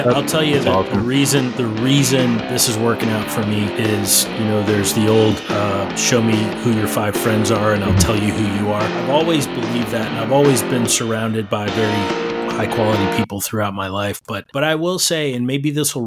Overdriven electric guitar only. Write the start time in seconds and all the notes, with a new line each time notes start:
0.09 D2 A2 D3
0.30 F2 C3 F3
0.71 C3 G3 C4
0.93 D2 A2
1.13 D2 A2 D3
1.55 D2 A2
1.75 D2 A2 D3
1.97 F2 C3 F3
2.37 C3 G3 C4
2.59 C3 G3 C4
3.00 G2 D3 G3
3.20 D3 A3 D4
3.42 D2 A2 D3
3.62 F2 C3 F3
4.04 C3 G3 C4
4.25 C3 G3 C4
4.66 G2 D3 G3
4.88 D3 A3 D4
5.09 D2 A2 D3
5.30 D2 A2
5.49 F2 C3 F3
5.90 A2 E3 A3
6.10 F2 C3 F3
6.52 A2 E3 A3
6.73 D2 A2 D3
6.93 D2 A2
7.13 F2 C3 F3
7.54 A2 E3 A3
7.75 F2 C3 F3
8.17 A2 E3 A3
8.36 D2 A2 D3
8.57 D2 A2
8.78 F2 C3 F3
9.20 A2 E3 A3
9.41 F2 C3 F3
9.81 A2 E3 A3
10.02 D2 A2 D3
10.23 D2 A2
10.43 F2 C3 F3
11.66 A#2 F3 A#3 D4
11.70 F4 A#4
12.70 F3 A#3 D4 F4 A#4
12.74 A#2
12.90 A#2 F3 A#3 D4
12.95 F4 A#4